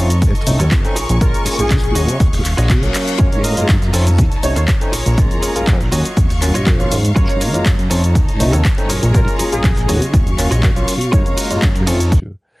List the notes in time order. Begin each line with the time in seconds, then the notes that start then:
Already playing: F2 D#4 F4 A4 C#5 D#5 C#6
0.10 closed hi-hat, cabasa
0.22 D#2, kick, closed hi-hat, cabasa
0.35 C2, closed hi-hat, cabasa
0.46 C2 A3 C4 C#4 D#4, muted clean electric guitar stroke, open hi-hat, cabasa
0.59 D#2 D#4 F4 A4 C#5, closed hi-hat, cabasa
0.71 kick, clap, closed hi-hat, cabasa
0.84 A3 C4 C#4 D#4, closed hi-hat, cabasa
0.96 A#1 F4 G#4 A#4 C#5 G#5, open hi-hat, cabasa
1.09 A#1, closed hi-hat, cabasa
1.21 A#1 G#3 A#3 C#4 F4 A#4, kick, closed hi-hat, cabasa
1.34 closed hi-hat, cabasa
1.45 F4 G#4 A#4 C#5, open hi-hat, cabasa
1.59 A#1 G#3 A#3 C#4 F4 G#4, closed hi-hat, cabasa
1.70 A#1, kick, clap, closed hi-hat, cabasa
1.84 A#1, closed hi-hat, cabasa
1.95 D#2 F#3 A#3 C#4 F4 F#4 C#5 D#5 F5, open hi-hat, cabasa
2.08 closed hi-hat, cabasa
2.20 D#1, kick, closed hi-hat, reverse cymbal, cabasa
2.33 open hi-hat, cabasa
2.44 muted clean electric guitar stroke, clap, open hi-hat, cabasa
2.57 A#1 F4 F#4 C#5 D#5, closed hi-hat, cabasa
2.70 kick, clap, closed hi-hat, cabasa
2.83 F#3 A#3 C#4, closed hi-hat, cabasa
2.94 muted clean electric guitar stroke, clap, open hi-hat, cabasa
3.08 closed hi-hat, cabasa
3.18 F#2 G#3 A#3 C#4 F4 F#4 A#4 C#5 F5 A#5, kick, closed hi-hat, cabasa
3.32 C#5, closed hi-hat, cabasa
3.43 F4 F#4 A#4 D#5, open hi-hat, cabasa
3.57 F#2 G#3 A#3 C#4 F4, closed hi-hat, cabasa
3.69 F#2, kick, clap, closed hi-hat, cabasa
3.82 F#2, closed hi-hat, cabasa
3.93 F2 A3 C4 C#4 D#4 F4 A4 C#5 A5, open hi-hat, cabasa
4.07 closed hi-hat, cabasa
4.18 D#2, kick, closed hi-hat, cabasa
4.31 C2, closed hi-hat, cabasa
4.43 C2 A3 C4 C#4 D#4 C#5, muted clean electric guitar stroke, open hi-hat, cabasa
4.56 D#2 D#4 F4 A4 C5 C#5, closed hi-hat, cabasa
4.68 kick, clap, closed hi-hat, cabasa
4.81 A3 C4 C#4 D#4, closed hi-hat, cabasa
4.92 A#1 F4 G#4 A#4 C#5 A#5, open hi-hat, cabasa
5.06 A#1, closed hi-hat, cabasa
5.17 A#1 G#3 A#3 C#4 F4, kick, closed hi-hat, cabasa
5.31 closed hi-hat, cabasa
5.42 F4 G#4 A#4 C#5, open hi-hat, cabasa
5.55 A#1 G#3 A#3 C#4 F4, closed hi-hat, cabasa
5.67 A#1, kick, clap, closed hi-hat, cabasa
5.80 A#1, closed hi-hat, cabasa
5.92 D#2 F#3 A#3 C#4 F4 F#4 C#5 D#5 F5 C#6, open hi-hat, cabasa
6.05 closed hi-hat, cabasa
6.17 D#1, kick, closed hi-hat, cabasa
6.30 closed hi-hat, cabasa
6.41 F#3 A#3 C#4 F4, muted clean electric guitar stroke, clap, open hi-hat, cabasa
6.54 A#1 F4 F#4 C#5 D#5, closed hi-hat, cabasa
6.67 A#1, kick, clap, closed hi-hat, cabasa
6.79 F#3 A#3 C#4 F4, closed hi-hat, cabasa
6.91 G#2, muted clean electric guitar stroke, open hi-hat, cabasa
7.05 closed hi-hat, cabasa
7.16 F#2 G#3 A#3 C#4 F4 F#4 A#4 C#5 F5 A#5, kick, closed hi-hat, cabasa
7.29 C#5, closed hi-hat, cabasa
7.40 F4 F#4 A#4 C#5, open hi-hat, cabasa
7.54 F#2 G#3 A#3 C#4 F4, closed hi-hat, cabasa
7.66 F#2, kick, clap, closed hi-hat, cabasa
7.79 F#2, closed hi-hat, cabasa
7.90 F2 A3 C4 C#4 D#4 F4 A4 C#5 A5, open hi-hat, cabasa
8.04 closed hi-hat, cabasa
8.15 D#2, kick, closed hi-hat, cabasa
8.29 C2, closed hi-hat, cabasa
8.39 C2 A3 C4 C#4 D#4, muted clean electric guitar stroke, open hi-hat, cabasa
8.53 D#2 D#4 F4 A4 C#5, closed hi-hat, cabasa
8.65 kick, clap, closed hi-hat, cabasa
8.77 A3 C4 C#4 D#4, closed hi-hat, cabasa
8.89 A#1 F4 G#4 A#4 C#5 A#5, open hi-hat, cabasa
9.03 A#1, closed hi-hat, cabasa
9.14 A#1 G#3 A#3 C#4 F4 A#4, kick, closed hi-hat, cabasa
9.28 closed hi-hat, cabasa
9.39 F4 G#4 A#4 C#5, open hi-hat, cabasa
9.52 A#1 G#3 A#3 C#4 F4 G#4, closed hi-hat, cabasa
9.64 A#1, kick, clap, closed hi-hat, cabasa
9.77 A#1, closed hi-hat, cabasa
9.88 D#2 F#3 A#3 C#4 F4 F#4 C#5 D#5 F5 C#6, open hi-hat, cabasa
10.02 closed hi-hat, cabasa
10.14 D#1, kick, closed hi-hat, cabasa
10.27 closed hi-hat, cabasa
10.38 F#3 A#3 C#4 F4, muted clean electric guitar stroke, clap, open hi-hat, cabasa
10.51 A#1 F4 F#4 C#5 D#5, closed hi-hat, cabasa
10.63 kick, clap, closed hi-hat, cabasa
10.76 F#3 A#3 C#4 F4, closed hi-hat, cabasa
10.87 muted clean electric guitar stroke, open hi-hat, cabasa
11.01 closed hi-hat, cabasa
11.12 F#2 G#3 A#3 C#4 F4 F#4 A#4 C#5 F5 A#5, kick, closed hi-hat, cabasa
11.26 C#5, closed hi-hat, cabasa
11.37 F4 F#4 A#4 C#5, open hi-hat, ride, cabasa
11.50 F#2 G#3 A#3 C#4 F4, closed hi-hat, cabasa
11.62 F#2, kick, clap, closed hi-hat, cabasa
11.75 F#2, closed hi-hat, cabasa
11.87 F2 A3 C4 C#4 D#4 F4 A4 C#5 A5, open hi-hat, ride, cabasa
12.00 closed hi-hat, cabasa
12.12 D#2, kick, closed hi-hat, cabasa